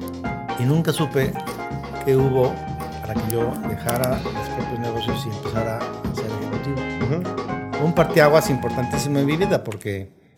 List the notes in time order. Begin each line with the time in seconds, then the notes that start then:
Already playing: F1
0.01 C4 F4 C5, closed hi-hat
0.13 closed hi-hat
0.24 A#1 G#4 F5, kick, closed hi-hat
0.49 C#4 F4 A#4 G5, cross-stick, closed hi-hat
0.62 C#4 F4 A#4, closed hi-hat
0.73 A#1, kick, closed hi-hat
0.86 C#4 F4 A#4
0.98 A#1 C5 G#5, closed hi-hat
1.11 closed hi-hat
1.22 kick, closed hi-hat
1.35 A#4 G5
1.46 A#1 C#4 F4 A#4, cross-stick, closed hi-hat
1.58 C#4 F4 G#4 A#4 F5, closed hi-hat
1.70 C#2, kick, closed hi-hat
1.83 cross-stick
1.93 C#4 F4 G4 G#4 F5, closed hi-hat
2.08 closed hi-hat
2.18 D#2 A#4 G5, kick, closed hi-hat
2.26 G5
2.35 G5
2.41 D#4 G4 A#4 G5, cross-stick, closed hi-hat
2.49 G5
2.55 D#4 G4 A#4 G5, closed hi-hat
2.63 G5
2.67 D#2 G5, kick, closed hi-hat
2.78 D#4 G4 A#4 G5, cross-stick
2.86 G5
2.91 D#2 G5, closed hi-hat
3.01 G5, closed hi-hat
3.09 G5
3.15 G5, kick, snare
3.24 G5
3.31 G5
3.38 D#2 D#4 G4 A#4 D#5 G5, high tom
3.46 G5
3.52 D#4 G4 A#4, high tom
3.63 D#2 A#4 F5, kick, mid tom
3.87 D#4 G4 G#4 A#4 E5, floor tom
4.01 floor tom
4.12 C#2, kick, crash
4.25 cross-stick
4.35 C#2 C#4 E4 G#4 C5 G#5, closed hi-hat
4.42 G#5
4.48 C#4 E4 G#4 G#5, closed hi-hat
4.57 G#5, kick, cross-stick, closed hi-hat
4.66 G#5
4.73 G#1 G#5
4.80 C#4 G#5, closed hi-hat
4.84 E4 G#4 G#5
4.96 G#5, closed hi-hat
5.08 C#3 C#5 G#5, kick, cross-stick, closed hi-hat
5.32 C#4 E4 G#4, closed hi-hat
5.45 C#2, cross-stick, closed hi-hat
5.56 C#4 E4 G4 G#4 E5, kick, closed hi-hat
5.69 A1
5.80 C#4 E4 F#4 G#4 D#5, cross-stick, closed hi-hat
5.93 closed hi-hat
6.04 G#1, kick, closed hi-hat
6.17 cross-stick
6.28 G#1 A#3 C4 D#4 G#4 A#4, closed hi-hat
6.40 C4 D#4 A#4, closed hi-hat
6.52 C4 C5, kick, cross-stick, closed hi-hat
6.65 D#2
6.76 C4 D#4 G#4 C5, closed hi-hat
6.89 closed hi-hat
7.01 G#2, kick, cross-stick, closed hi-hat
7.24 C4 D#4 F#4 G#4 D#5, closed hi-hat
7.37 G#1, cross-stick, closed hi-hat
7.48 C4 D#4 G#4 C5 F#5, kick, closed hi-hat
7.61 G#1
7.72 C4 D#4 G#4 F5, cross-stick, closed hi-hat
7.86 closed hi-hat
7.97 A#1 A#4 G5, kick, closed hi-hat
8.10 cross-stick
8.21 A#1 A#3 D4 F4 C5 G#5, closed hi-hat
8.29 A#3 G#5
8.34 D4 F4 G#5, closed hi-hat
8.43 G#5, kick, cross-stick, closed hi-hat
8.52 G#5
8.58 F2 G#5
8.65 A#3 D4 G#5, closed hi-hat
8.70 F4 G#5
8.81 G#5, closed hi-hat
8.93 A#2 D5 G#5, kick, cross-stick, closed hi-hat
9.16 A#3 D4 F4, closed hi-hat
9.29 A#1, cross-stick, closed hi-hat
9.40 A#3 D4 F4 D5 G#5, kick, closed hi-hat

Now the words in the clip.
Y nunca supe qué hubo para que yo dejara mis propios negocios y empezara a ser ejecutivo. Fue un parteaguas importantísimo en mi vida porque